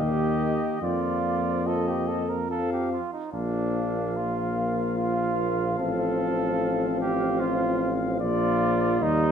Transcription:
Already playing: tuba D#2, cornet D#5
0.00 euphonium D#3, french horn A#3, flugelhorn G4
0.82 tuba F2, euphonium F3, french horn A#3, flugelhorn F4, cornet D5
1.66 flugelhorn A4, cornet D#5
1.88 flugelhorn G4
2.08 flugelhorn A4
2.29 flugelhorn A#4
2.49 euphonium F3, french horn C4, flugelhorn A4, cornet F5
2.73 flugelhorn G4
2.93 flugelhorn F4
3.13 flugelhorn D#4
3.31 tuba A#1, euphonium F3, french horn A#3, flugelhorn D4, cornet F5
4.16 flugelhorn F4
4.98 flugelhorn F4
5.79 tuba A1, french horn C4, flugelhorn A4
7.00 flugelhorn G4
7.40 flugelhorn F4
8.20 tuba A#1, euphonium F3, french horn A#3, flugelhorn F4, cornet D5
9.00 tuba D#2, euphonium G3, flugelhorn D#4, cornet D#5

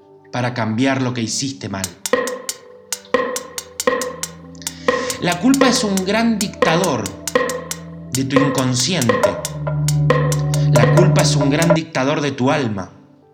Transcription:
1.69 ambient pad E3 E4 D5 G5
1.84 closed hi-hat
2.06 closed hi-hat
2.13 cross-stick
2.27 closed hi-hat
2.49 closed hi-hat
2.92 closed hi-hat
3.14 cross-stick
3.36 closed hi-hat
3.58 closed hi-hat
3.80 closed hi-hat
3.87 cross-stick
4.01 closed hi-hat
4.23 closed hi-hat
4.67 closed hi-hat
4.88 cross-stick
5.10 closed hi-hat
5.32 closed hi-hat
5.54 closed hi-hat
5.61 cross-stick
5.76 closed hi-hat
5.97 closed hi-hat
6.41 closed hi-hat
6.62 cross-stick
6.84 closed hi-hat
7.06 closed hi-hat
7.27 closed hi-hat
7.35 cross-stick
7.49 closed hi-hat
7.71 closed hi-hat
8.15 closed hi-hat
8.36 cross-stick
8.58 closed hi-hat
8.66 ambient pad D3 D4 C#5 F#5
8.80 closed hi-hat
9.02 closed hi-hat
9.09 cross-stick
9.23 closed hi-hat, low woodblock
9.45 closed hi-hat
9.88 closed hi-hat
10.10 cross-stick
10.32 closed hi-hat
10.54 closed hi-hat
10.76 closed hi-hat, low woodblock
10.83 cross-stick
10.97 closed hi-hat, low woodblock
11.19 closed hi-hat
11.62 closed hi-hat
11.70 low woodblock

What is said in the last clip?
para cambiar lo que hiciste mal. La culpa es un gran dictador de tu inconsciente la culpa es un gran dictador de tu alma.